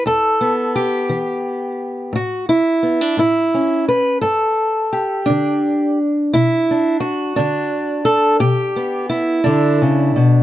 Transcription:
0.06 E2 A4
0.41 B3
0.76 G4
1.09 E3
2.13 A2 F#4
2.49 E4
2.83 B3
3.01 D4
3.17 A2 E4
3.54 C#4
3.88 B4
4.21 G2 A4
4.93 G4
5.26 D4
5.30 D3
6.33 B2 E4
6.71 D4
7.00 F#4
7.36 D3 D4
8.05 A4
8.40 B2 G4
8.76 B3
9.09 E4
9.44 D3 D4
9.82 C#3
10.16 B2

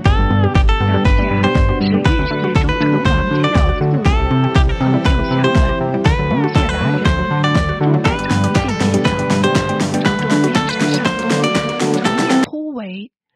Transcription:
0.05 G1 B2 D3 G3 B3 D4 G4 A4, kick, snare, riser
0.19 G1 G3
0.30 G2 B3
0.44 G4
0.55 G1 G4 D5, kick, snare
0.69 A4
0.80 G2 B3
0.93 G3 B3 D4 G4
1.05 G1 D3 B4, kick, snare
1.19 G3 B3 D4 G4
1.31 G2
1.44 B3 D4 G4 C5
1.55 G1 D5, kick, snare
1.69 B3 D4 F#4 G4
1.81 G2
1.94 G3 B3 D4 G4
2.05 D2 D3 F#3 A3 F#4 B4, kick, snare
2.19 D2 F#3
2.30 D3 A3
2.44 F#4
2.56 D2 A4 D5, kick, snare
2.69 B4
2.81 D3 A3
2.94 F#3
3.05 D2 D3 C5, kick, snare
3.19 F#3
3.31 D3
3.44 F#4 D5
3.55 D2 D5, kick, snare
3.69 F#4
3.80 D3 A3 D4 F#4
3.94 F#3
4.05 C2 E3 G3 C4 E4 G4 A4, kick, snare
4.19 C2 G3
4.31 C3 C4
4.44 G4
4.56 C2 G4 E5, kick, snare
4.69 A4
4.81 C3 C4
4.94 G3 C4 E4 G4
5.05 C2 E3 B4, kick, snare
5.19 G3 C4 E4 G4
5.31 C3
5.44 C4 E4 G4 C5
5.55 C2 E5, kick, snare
5.69 C4 E4 G4
5.81 C3
5.94 G3 C4 E4 G4
6.06 D2 D3 F#3 A3 F#4 B4, kick, snare
6.19 D2 F#3
6.31 D3 A3
6.44 F#4
6.56 D2 A4 D5, kick, snare
6.69 B4
6.81 D3 A3
6.94 F#3
7.05 D2 D3 C5, kick, snare
7.19 F#3
7.31 D3
7.44 F#4 D5
7.55 D2 D5, kick, snare
7.69 F#4
7.80 D3 A3 D4 F#4
7.94 F#3
8.05 G1 B2 D3 G3 B3 D4 G4 B4, kick, snare
8.19 G1 G3, closed hi-hat
8.31 G2 B3, snare, open hi-hat
8.44 G4, closed hi-hat
8.55 G1 G4 D5, kick, snare, clap
8.68 A4, closed hi-hat
8.80 G2 B3, snare, open hi-hat
8.94 G3 B3 D4 G4, closed hi-hat
9.05 G1 D3 B4, kick, snare
9.19 G3 B3 D4 G4, closed hi-hat
9.30 G2, snare, open hi-hat
9.44 B3 D4 G4 C5, closed hi-hat
9.55 G1 D5, kick, snare, clap
9.69 B3 D4 G4, closed hi-hat
9.80 G2, snare, open hi-hat
9.94 G3 B3 D4 G4, closed hi-hat
10.06 D2 D3 F#3 A3 F#4 B4, kick, snare
10.19 D2 F#3, closed hi-hat
10.31 D3 A3, snare, open hi-hat
10.44 F#4, closed hi-hat
10.55 D2 A4 D5, kick, snare, clap
10.69 B4, closed hi-hat
10.81 D3 A3, snare, open hi-hat
10.94 F#3, closed hi-hat
11.05 D2 D3 C5, kick, snare
11.19 F#3, closed hi-hat
11.30 D3, snare, open hi-hat
11.44 F#4 D5, closed hi-hat
11.55 D2 D5, kick, snare, clap
11.69 F#4, closed hi-hat
11.80 D3 A3 D4 F#4, snare, open hi-hat
11.94 F#3, closed hi-hat
12.05 C2 E3 G3 C4 E4 G4 A4, kick, snare, shaker
12.19 C2 G3, snare, closed hi-hat, shaker
12.30 C3 C4, snare, open hi-hat, shaker

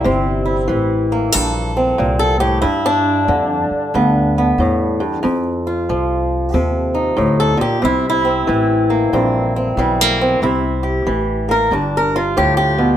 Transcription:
Already playing: G3 E4
0.04 G1 C3 C4
0.46 E4
0.68 A1 E3
1.12 A#3
1.32 A#1 G2 A4
1.77 C4
1.98 C2 A#2
2.19 A4
2.40 A2 G4
2.61 G2 E4
2.86 D4
3.28 F2 D3
3.71 muted upright bass stroke
3.94 D2 G2 B3
4.38 B3
4.58 E2 A2
5.00 G2
5.23 F2
5.67 F4
5.89 C2 F3
6.53 D#2 C3 A4
6.95 D#4
7.17 D2 A2
7.40 A4
7.57 A#2 G4, muted upright bass stroke
7.82 C2 C3 E4
8.10 E4
8.25 C4
8.47 A1 E3
8.90 A#3
9.13 A#1 G2 C4
9.56 C4
9.77 B1 E3 G3
10.01 A#3
10.21 C4
10.42 C2 C3 E4
10.83 G4
11.06 A1 E3
11.49 A#3 A#4
11.71 G1 G2 D4
11.97 A#4
12.16 F4
12.37 D2 A2 G4
12.57 G4
12.78 B2

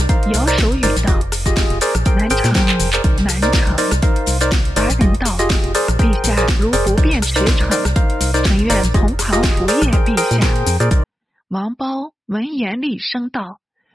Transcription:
0.09 D#4 A#4 C5 F5, kick, closed hi-hat, shaker
0.23 closed hi-hat
0.34 C2, closed hi-hat, open hi-hat, shaker
0.47 D#4 A#4 C5 D5, snare, closed hi-hat, shaker
0.58 kick, snare, closed hi-hat, shaker
0.72 closed hi-hat
0.83 G1 D#4 A#4 C5 D5, snare, closed hi-hat, open hi-hat, shaker
0.96 A#1, snare, closed hi-hat, shaker
1.07 F1 F4 G4 G#4 D#5, kick, closed hi-hat, shaker
1.21 closed hi-hat
1.32 cross-stick, closed hi-hat, open hi-hat, shaker
1.45 F4 G4 G#4 D#5, kick, snare, closed hi-hat, shaker
1.56 kick, snare, closed hi-hat, shaker
1.70 F1, closed hi-hat
1.81 G#4 A#4 C5 D5, snare, closed hi-hat, open hi-hat, shaker
1.95 A#1, cross-stick, closed hi-hat, shaker
2.05 G#4 A#4 C5 G5, kick, closed hi-hat, shaker
2.19 closed hi-hat
2.30 G#1 G#4 A#4 C5 G5, closed hi-hat, open hi-hat, shaker
2.44 A#2, snare, closed hi-hat, shaker
2.54 G#4 A#4 C5 G5, kick, snare, closed hi-hat, shaker
2.69 clap, closed hi-hat
2.80 F1, closed hi-hat, open hi-hat, shaker
2.93 G#4 A#4 C5 D5, clap, closed hi-hat, shaker
3.04 C2 D#4 A#4 C5, kick, closed hi-hat, shaker
3.17 snare, closed hi-hat
3.29 cross-stick, closed hi-hat, open hi-hat, shaker
3.42 D#4 A#4 C5 D5, snare, closed hi-hat, shaker
3.53 kick, snare, closed hi-hat, shaker
3.67 C2, closed hi-hat
3.78 D#4 A#4 C5 D5, closed hi-hat, open hi-hat, shaker
3.91 C2, cross-stick, snare, closed hi-hat, shaker
4.02 D#4 A#4 C5 F5, kick, closed hi-hat, shaker
4.16 closed hi-hat
4.26 C2, closed hi-hat, open hi-hat, shaker
4.40 D#4 A#4 C5 D5, snare, closed hi-hat, shaker
4.52 kick, snare, closed hi-hat, shaker
4.65 closed hi-hat
4.76 G1 D#4 A#4 C5 D5, snare, closed hi-hat, open hi-hat, shaker
4.89 A#1, snare, closed hi-hat, shaker
5.01 F1 F4 G4 G#4 D#5, kick, closed hi-hat, shaker
5.14 closed hi-hat
5.25 cross-stick, closed hi-hat, open hi-hat, shaker
5.38 F4 G4 G#4 D#5, snare, closed hi-hat, shaker
5.49 kick, snare, closed hi-hat, shaker
5.64 F1, closed hi-hat
5.74 G#4 A#4 C5 D5, snare, closed hi-hat, open hi-hat, shaker
5.88 A#1, cross-stick, closed hi-hat, shaker
5.99 G#4 A#4 C5 G5, kick, closed hi-hat, shaker
6.13 closed hi-hat
6.24 A#1, closed hi-hat, open hi-hat, shaker
6.37 G#4 A#4 C5 D5, snare, closed hi-hat, shaker
6.48 kick, snare, closed hi-hat, shaker
6.62 closed hi-hat
6.73 F1 G#4 A#4 C5 D5, closed hi-hat, open hi-hat, shaker
6.87 G#1, closed hi-hat, shaker
6.97 C2 D#4 A#4 C5 D5, kick, closed hi-hat, shaker
7.11 snare, closed hi-hat
7.22 cross-stick, closed hi-hat, open hi-hat, shaker
7.35 D#4 A#4 C5 D5, snare, closed hi-hat, shaker
7.46 kick, snare, closed hi-hat, shaker
7.60 C2, closed hi-hat
7.71 D#4 A#4 C5 D5, closed hi-hat, open hi-hat, shaker
7.85 C2, cross-stick, snare, closed hi-hat, shaker
7.96 D#4 A#4 C5 F5, kick, closed hi-hat, shaker
8.10 closed hi-hat
8.21 C2, closed hi-hat, open hi-hat, shaker
8.34 D#4 A#4 C5 D5, snare, closed hi-hat, shaker
8.45 kick, snare, closed hi-hat, shaker
8.59 closed hi-hat
8.70 G1 D#4 A#4 C5 D5, snare, closed hi-hat, open hi-hat, shaker
8.83 A#1, snare, closed hi-hat, shaker
8.94 F1 F4 G4 G#4 D#5, kick, closed hi-hat, shaker
9.08 closed hi-hat
9.19 cross-stick, closed hi-hat, open hi-hat, shaker
9.32 F4 G4 G#4 D#5, snare, closed hi-hat, shaker
9.43 kick, snare, closed hi-hat, shaker
9.57 F1, closed hi-hat
9.68 G#4 A#4 C5 D5, snare, closed hi-hat, open hi-hat, shaker
9.82 A#1, cross-stick, closed hi-hat, shaker
9.92 G#4 A#4 C5 G5, kick, closed hi-hat, shaker
10.06 closed hi-hat
10.17 G#4 A#4 C5 G5, closed hi-hat, open hi-hat, shaker
10.31 A#2, snare, closed hi-hat, shaker
10.42 G#4 A#4 C5 G5, kick, snare, closed hi-hat, shaker
10.56 closed hi-hat
10.66 F2, closed hi-hat, open hi-hat, shaker
10.80 A#2 G#4 A#4 C5 D5, closed hi-hat, shaker
10.91 C2 D#4 A#4 C5, kick, closed hi-hat, shaker

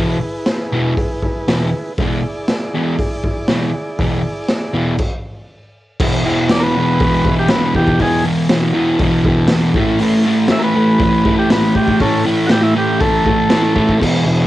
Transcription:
Already playing: E2 B2 E3 E4 G#4 B4
0.46 snare, open hi-hat
0.72 E2 B2 E3
0.97 kick, open hi-hat
1.23 kick
1.48 E2 B2 E3, snare, open hi-hat
1.98 E2 B2 E3 E4 G#4 D5, kick, open hi-hat
2.48 snare, open hi-hat
2.74 E2 B2 E3
2.99 kick, open hi-hat
3.24 kick
3.48 E2 B2 E3, snare, open hi-hat
3.99 E2 B2 E3, kick, open hi-hat
4.48 snare, open hi-hat
4.73 E2 B2 E3
4.98 kick, crash
6.00 E2 B2 E3, kick, crash
6.25 E2 B2 E3
6.50 E2 B2 E3 D5, snare, open hi-hat
6.60 A#4 B4
6.77 E2 B2 E3
7.00 E2 B2 E3, kick, open hi-hat
7.25 E2 B2 E3, kick
7.39 G4
7.49 E2 B2 E3 B4, snare, open hi-hat
7.75 E2 B2 E3 G4, kick
7.87 kick
7.99 E2 B2 E3 G#4, kick, open hi-hat
8.24 E2 B2 E3
8.49 E2 B2 E3, snare, open hi-hat
8.74 E2 B2 E3
8.99 E2 B2 E3, kick, open hi-hat
9.25 E2 B2 E3, kick
9.48 E2 B2, snare, open hi-hat
9.52 E3
9.74 A2 E3 A3, kick
9.99 A2 E3 A3, open hi-hat
10.25 A2 E3 A3
10.48 A2 E3 A3 E5, snare, open hi-hat
10.59 A#4
10.64 B4
10.75 A2 E3 A3
10.99 A2 E3 A3, kick, open hi-hat
11.25 A2 E3 A3, kick
11.39 G4
11.50 A2 E3 A3 B4, snare, open hi-hat
11.75 A2 E3 A3 G4, kick
11.88 kick
12.00 A2 E3 A3 C#4 A4, kick, open hi-hat
12.25 A2 E3 A3
12.47 F#4, snare, open hi-hat
12.51 A2 E3 A3 G4
12.63 E4
12.75 A2 E3 A3 G4
13.00 A2 E3 A3 A4, kick, open hi-hat
13.26 A2 E3 A3, kick
13.50 A2 E3 A3, snare, open hi-hat
13.75 A2 E3 A3, kick
13.89 kick
13.97 E2 B2 E4 G#4
14.01 E3 B4, kick, crash
14.25 E2 B2 E3

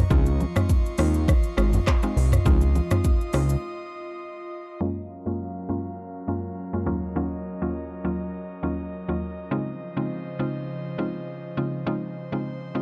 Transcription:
Already playing: D#5 C#6
0.10 C#2 G#3 C4 D#4 F4 C6, kick, low conga, shaker
0.26 shaker
0.40 high bongo, low conga, shaker
0.56 G#3 C4 D#4 F4, cross-stick, mid tom, low bongo, shaker
0.69 kick, high bongo, shaker
0.86 shaker
0.98 D#2 G#3 C4 D#4 F4, cross-stick, open hi-hat, shaker
1.14 shaker
1.28 kick, cross-stick, low conga, shaker
1.43 shaker
1.57 G#1 G#3 C4 D#4 F4, cross-stick, shaker
1.73 mid tom, low bongo, shaker
1.87 kick, cross-stick, clap, high bongo, shaker
2.03 G#3 C4 D#4 F4, shaker
2.16 C2, open hi-hat, low bongo, shaker
2.32 cross-stick, mid tom, shaker
2.45 C#2 G#3 C4 D#4 F4 D#6, kick, low conga, shaker
2.61 shaker
2.75 high bongo, low bongo, low conga, shaker
2.91 G#3 C4 D#4 F4, cross-stick, mid tom, low bongo, shaker
3.04 kick, high bongo, shaker
3.21 shaker
3.33 C#2 G#3 C4 D#4 F4, cross-stick, open hi-hat, shaker
3.49 shaker
4.81 F#2 F#3 G#3 A#3 C#4 F4 A#4 F5
5.26 F#2 G#3 A#3 C#4 F4
5.69 F#2 G#3 A#3 C#4 F4
6.28 F#2 G#3 A#3 C#4 F4
6.73 F#2 G#3 A#3 C#4 F4
6.86 D#2 F#3 A#3 C#4 F4 D#5
7.16 D#2 F#3 A#3 C#4 F4
7.62 D#2 F#3 A#3 C#4 F4
8.04 D#2 F#3 A#3 C#4 F4
8.63 D#2 F#3 A#3 C#4 F4
9.08 D#2 F#3 A#3 C#4 F4
9.51 C#3 F3 G#3 C4 D#4 F4 C5
9.97 C#3 G#3 C4 D#4 F4
10.39 C#3 G#3 C4 D#4 F4
10.98 C#3 G#3 C4 D#4 F4
11.57 C#3 G#3 C4 D#4 F4
11.87 C#3 G#3 C4 D#4 F4 C5
12.32 C#3 G#3 C4 D#4 F4
12.75 C#3 G#3 C4 D#4 F4

